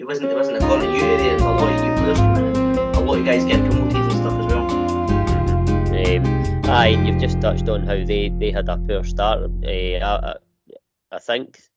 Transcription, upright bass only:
0.60 D#2
0.80 D#2
1.38 A#1
1.97 A#1
2.15 G#1
2.35 G#1
2.93 D#2
3.52 G#1
3.71 A#1
3.90 A#1
4.49 F2
5.08 G1
5.27 F1
5.46 F1
6.05 C2
6.43 F1
6.63 F1
6.82 F1

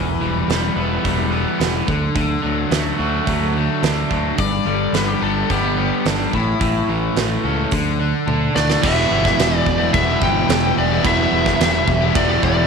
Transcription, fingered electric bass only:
Already playing: E1
0.21 E1
0.48 E1
0.76 E1
1.04 E1
1.60 E1
1.88 D2
2.15 D2
2.44 D2
2.71 D2
2.99 D2
3.27 D2
3.83 D2
4.11 D2
4.38 G1
4.65 G1
4.93 G1
5.22 G1
5.50 G1
6.05 G1
6.33 A1
6.61 A1
6.88 A1
7.16 A1
7.44 C#2
7.72 D2
8.27 D2
8.55 D2
8.84 E1
9.11 G1
9.38 E1
9.66 E1
9.94 E1
10.22 G1
10.49 E1
10.77 E1
11.05 E1
11.32 E1
11.60 E1
11.87 E1
12.15 E1
12.43 E1

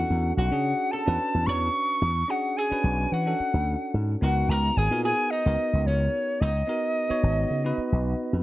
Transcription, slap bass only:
0.10 E2
0.37 B1
0.51 C#3
1.07 E2
1.34 E2
1.47 E2
2.02 E2
2.71 muted slap bass stroke
2.84 B1
3.12 E3
3.40 muted slap bass stroke
3.54 D2
3.94 G#2
4.22 C#2
4.49 C#2
4.77 G#1
4.91 A#2
5.46 C#2
5.73 C#2
5.86 C#2
6.41 C#2
7.10 muted slap bass stroke
7.23 G#1
7.50 C#3
7.78 muted slap bass stroke
7.92 B1
8.33 F2

